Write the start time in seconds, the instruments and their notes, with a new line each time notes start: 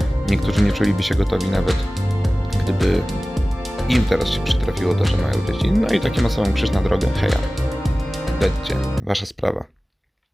Already playing: analog synth bass C2, analog synth pad D#3 C4 D4 A#4, violin section C5 A#5 C6
0.01 kick, closed hi-hat, cowbell
0.28 analog synth bass C2, analog synth pad D#3 C4 D4 A#4, open hi-hat
0.42 analog synth bass G1, closed hi-hat
0.56 kick, clap, closed hi-hat
0.70 closed hi-hat, cowbell
0.84 analog synth bass G1, violin section A#3 F5 A5, open hi-hat
0.99 closed hi-hat
1.12 analog synth bass G1, analog synth pad F3 A#3 C4 A4, kick, closed hi-hat
1.27 closed hi-hat
1.41 open hi-hat
1.55 analog synth bass F1, closed hi-hat, cowbell
1.69 kick, clap, closed hi-hat
1.83 closed hi-hat
1.96 analog synth bass G1, analog synth pad F3 A#3 C4 A4, open hi-hat
2.11 closed hi-hat
2.24 kick, closed hi-hat, cowbell
2.52 analog synth bass G1, analog synth pad F3 A#3 C4 A4, open hi-hat
2.67 analog synth bass G2, closed hi-hat
2.81 kick, clap, closed hi-hat
2.94 closed hi-hat, cowbell
3.09 analog synth bass G1, violin section D6, open hi-hat
3.23 closed hi-hat
3.36 analog synth bass G1, analog synth pad F3 A#3 C4 A4, kick, closed hi-hat
3.51 closed hi-hat
3.65 open hi-hat
3.78 analog synth bass F1, closed hi-hat, cowbell
3.93 kick, clap, closed hi-hat
4.07 closed hi-hat
4.21 analog synth bass G1, analog synth pad F3 A#3 C4 A4, open hi-hat
4.35 closed hi-hat
4.49 kick, closed hi-hat, cowbell
4.63 closed hi-hat
4.76 analog synth bass G2, analog synth pad F3 A#3 C4 A4, open hi-hat
4.91 analog synth bass G2, closed hi-hat
5.05 kick, clap, closed hi-hat
5.19 closed hi-hat, cowbell
5.33 open hi-hat
5.47 analog synth bass A#1, closed hi-hat
5.60 analog synth bass C2, analog synth pad D#3 C4 D4 A#4, violin section C5 A#5, kick, closed hi-hat
5.75 closed hi-hat
5.89 open hi-hat
6.03 analog synth bass A#1, closed hi-hat, cowbell
6.17 kick, clap, closed hi-hat
6.31 closed hi-hat
6.45 analog synth bass C2, analog synth pad D#3 C4 D4 A#4, open hi-hat
6.59 closed hi-hat
6.73 kick, closed hi-hat, cowbell
7.00 analog synth bass C2, analog synth pad D#3 C4 D4 A#4, open hi-hat
7.15 analog synth bass G1, closed hi-hat
7.29 kick, clap, closed hi-hat
7.43 closed hi-hat, cowbell
7.57 analog synth bass C2, open hi-hat
7.72 closed hi-hat
7.84 analog synth bass C2, analog synth pad D#3 C4 D4 A#4, violin section D#6, kick, closed hi-hat
8.00 closed hi-hat
8.14 open hi-hat
8.27 analog synth bass A#1, closed hi-hat, cowbell
8.41 kick, clap, closed hi-hat
8.56 closed hi-hat
8.69 analog synth bass C2, analog synth pad D#3 C4 D4 A#4, open hi-hat
8.84 closed hi-hat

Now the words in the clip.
niektórzy nie czuliby się gotowi nawet, gdyby im teraz się przytrafiło to, że mają dzieci. No i takim osobom krzyż na drogę, heja, lećcie, wasza sprawa.